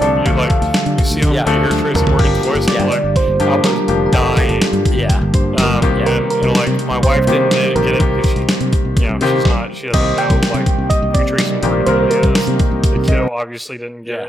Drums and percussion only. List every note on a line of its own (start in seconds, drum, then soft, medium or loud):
0.02 closed hi-hat medium
0.26 kick loud
0.26 closed hi-hat medium
0.50 kick medium
0.50 closed hi-hat medium
0.62 closed hi-hat soft
0.74 snare loud
0.74 closed hi-hat medium
0.86 closed hi-hat medium
0.98 kick medium
0.98 closed hi-hat medium
1.22 kick medium
1.22 closed hi-hat medium
1.47 closed hi-hat medium
1.71 snare medium
1.71 closed hi-hat medium
1.95 closed hi-hat medium
1.95 mid tom medium
2.07 floor tom medium
2.19 kick loud
2.19 crash medium
2.43 closed hi-hat medium
2.55 closed hi-hat soft
2.68 snare loud
2.68 closed hi-hat medium
2.80 closed hi-hat medium
2.92 closed hi-hat medium
3.16 kick medium
3.16 closed hi-hat medium
3.40 closed hi-hat medium
3.64 snare loud
3.64 closed hi-hat medium
3.88 closed hi-hat medium
4.13 kick loud
4.13 closed hi-hat medium
4.37 kick medium
4.37 closed hi-hat medium
4.49 closed hi-hat soft
4.62 snare loud
4.62 closed hi-hat medium
4.73 closed hi-hat medium
4.85 kick medium
4.85 closed hi-hat medium
5.09 kick medium
5.09 closed hi-hat medium
5.34 kick medium
5.34 closed hi-hat medium
5.58 snare loud
5.58 closed hi-hat medium
5.82 kick medium
5.82 closed hi-hat medium
6.06 closed hi-hat medium
6.30 closed hi-hat medium
6.43 closed hi-hat soft
6.55 snare loud
6.55 closed hi-hat medium
6.67 closed hi-hat medium
6.79 closed hi-hat medium
7.03 kick medium
7.03 closed hi-hat medium
7.27 closed hi-hat medium
7.51 snare loud
7.51 closed hi-hat medium
7.76 closed hi-hat medium
8.00 kick loud
8.00 closed hi-hat medium
8.24 kick medium
8.24 closed hi-hat medium
8.36 closed hi-hat soft
8.49 snare loud
8.49 closed hi-hat medium
8.61 closed hi-hat medium
8.73 kick medium
8.73 closed hi-hat medium
8.97 kick medium
8.97 closed hi-hat medium
9.21 closed hi-hat medium
9.45 kick loud
9.45 snare medium
9.94 kick loud
9.94 closed hi-hat medium
9.94 crash medium
10.18 closed hi-hat medium
10.30 kick medium
10.30 closed hi-hat soft
10.43 snare loud
10.43 closed hi-hat medium
10.54 closed hi-hat medium
10.66 kick medium
10.66 closed hi-hat medium
10.90 kick medium
10.90 closed hi-hat medium
11.15 kick medium
11.15 closed hi-hat medium
11.38 snare loud
11.38 closed hi-hat medium
11.63 closed hi-hat medium
11.86 closed hi-hat medium
12.11 closed hi-hat medium
12.23 kick medium
12.23 closed hi-hat soft
12.35 snare loud
12.35 closed hi-hat medium
12.47 closed hi-hat medium
12.59 kick medium
12.59 closed hi-hat medium
12.84 kick medium
12.84 closed hi-hat medium
13.08 kick medium
13.08 closed hi-hat medium